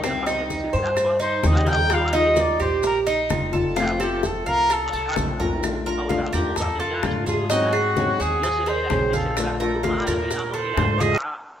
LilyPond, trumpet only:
\new Staff \with { instrumentName = "Trumpet" } { \time 4/4 \key bes \major \tempo 4 = 129 r2 r8 c''8 ees''8 g''8 | f''8 ees''8 d''8 c''8 bes'8 r4. | r8 g'8 a'8 bes'8 a'4.~ a'16 r16 | r4. g'8 a'8 f'4 f'8 |
ges'4. aes'4 c''4 r8 | r1 | }